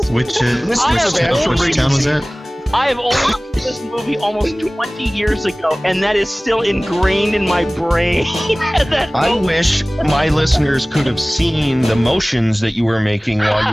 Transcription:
<<
  \new Staff \with { instrumentName = "Steel-string acoustic guitar" } { \time 4/4 \key d \major \tempo 4 = 138 <d a d' fis' a'>8 <d' fis' a'>8 <d a d' fis' a'>8 <d' fis' a'>8 <a cis' e' a'>8 <a cis' e' a'>8 <a, e a cis' e' a'>8 <a cis' e' a'>8 | <d a d' fis' a'>8 <d' fis' a'>8 <d a d' fis' a'>8 <d' fis' a'>8 <g d' g' b'>8 <d' g' b'>8 <g d' g' b'>8 <d' g' b'>8 | <d a d' fis' a'>8 <d' fis' a'>8 <d a d' fis' a'>8 <d' fis' a'>8 <a cis' e' a'>8 <a cis' e' a'>8 <a, e a cis' e' a'>8 <a cis' e' a'>8 | <d a d' fis' a'>8 <d' fis' a'>8 <d a d' fis' a'>8 <d' fis' a'>8 <g d' g' b'>8 <d' g' b'>8 <g d' g' b'>8 <d' g' b'>8 |
<d a d' fis' a'>8 <d' fis' a'>8 <d a d' fis' a'>8 <d' fis' a'>8 <a cis' e' a'>8 <a cis' e' a'>8 <a, e a cis' e' a'>8 <a cis' e' a'>8 | <d a d' fis' a'>8 <d' fis' a'>8 <d a d' fis' a'>8 <d' fis' a'>8 <g d' g' b'>8 <d' g' b'>8 <g d' g' b'>8 <d' g' b'>8 | <d a d' fis' a'>8 <d' fis' a'>8 <d a d' fis' a'>8 <d' fis' a'>8 <a cis' e' a'>8 <a cis' e' a'>8 <a, e a cis' e' a'>8 <a cis' e' a'>8 | }
  \new Staff \with { instrumentName = "Upright bass" } { \clef bass \time 4/4 \key d \major r1 | r1 | r1 | r1 |
d,2 a,,8 e,4. | d,8 d,4. g,,4. b,,8 | d,2 a,,8 e,4. | }
  \new DrumStaff \with { instrumentName = "Drums" } \drummode { \time 4/4 <hh bd>8 hh8 <hh ss>8 hh8 <hh bd>8 hh8 <hh ss>8 <hh bd>8 | <hh bd>8 hh8 <hh ss>8 hh8 <hh bd>8 hh8 <hh ss>8 hh8 | <hh bd>8 hh8 <hh ss>8 hh8 <hh bd>8 hh8 <hh ss>8 <hh bd>8 | <hh bd>8 hh8 <hh ss>8 hh8 r4 tommh16 toml16 sn16 sn16 |
<cymc bd>8 hh8 <hh sn>8 hh8 <hh bd>8 hh8 <hh sn>8 hh8 | <hh bd>8 hh8 <hh sn>8 hh8 <hh bd>8 hh8 <hh sn>8 <hh bd>8 | <hh bd>8 hh8 <hh sn>8 hh8 <hh bd>8 hh8 <hh sn>8 hh8 | }
>>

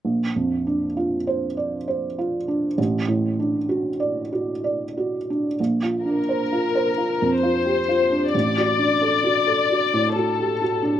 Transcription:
<<
  \new Staff \with { instrumentName = "Violin section" } { \time 3/4 \key bes \major \tempo 4 = 66 r2. | r2. | r8 bes'4. c''4 | d''2 a'4 | }
  \new Staff \with { instrumentName = "Felt piano" } { \time 3/4 \key bes \major \tuplet 3/2 { bes,,8 f,8 d'8 f'8 c''8 d''8 c''8 f'8 d'8 } | \tuplet 3/2 { a,,8 a,8 d'8 fis'8 d''8 fis'8 d''8 fis'8 d'8 } | bes,,16 f'16 d'16 c''16 f'16 c''16 f'16 f,16 f'16 g'16 f'16 d'16 | a,,16 fis'16 d'16 a'16 fis'16 a'16 fis'16 a,16 fis'16 g'16 fis'16 d'16 | }
>>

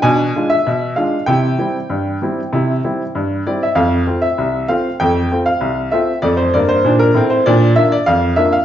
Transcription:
<<
  \new Staff \with { instrumentName = "Upright piano" } { \time 2/4 \key f \major \tempo 4 = 97 gis''8. e''8. f''8 | g''2~ | g''4. d''16 e''16 | f''8. e''8. f''8 |
g''8. f''8. e''8 | d''16 c''16 d''16 c''8 bes'8 c''16 | d''8 e''16 d''16 f''8 e''16 f''16 | }
  \new Staff \with { instrumentName = "Upright piano" } { \time 2/4 \key f \major <b, d'>8 <gis d' f'>8 b,8 <gis d' f'>8 | <c e'>8 <g c' e'>8 g,8 <g c' e'>8 | <c e'>8 <g c' e'>8 g,8 <g c' e'>8 | <f, a>8 <a c' f'>8 c,8 <a c' f'>8 |
<f, a>8 <a c' f'>8 c,8 <a c' f'>8 | <f, a>8 <g, bes>8 <bes, d'>8 <a, c'>8 | <bes, d'>8 <bes d' f'>8 f,8 <bes d' f'>8 | }
>>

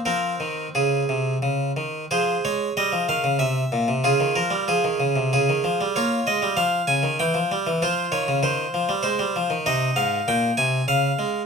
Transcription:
<<
  \new Staff \with { instrumentName = "Harpsichord" } { \time 3/4 \key f \minor \tempo 4 = 95 << { bes'4 aes'4 r4 | c''8 des''8 ees''8 f''8 e''4 | aes'8 bes'8 aes'4 aes'4 | des''8 ees''8 f''8 aes''8 g''4 |
c''8 des''8 c''4 c''4 | \key aes \major ees''8 f''8 g''8 aes''8 f''4 | } \\ { c'2. | aes'2 r4 | f'2. | f'2 r4 |
f'2. | ees'2 r4 | } >> }
  \new Staff \with { instrumentName = "Harpsichord" } { \clef bass \time 3/4 \key f \minor f8 ees8 des8 c8 des8 ees8 | f8 aes8 g16 f16 ees16 des16 c8 bes,16 c16 | des16 ees16 f16 g16 f16 ees16 des16 c16 des16 ees16 f16 g16 | bes8 aes16 g16 f8 des16 ees16 e16 f16 g16 e16 |
f8 ees16 des16 ees8 f16 g16 aes16 g16 f16 ees16 | \key aes \major c8 aes,8 bes,8 c8 des8 aes8 | }
>>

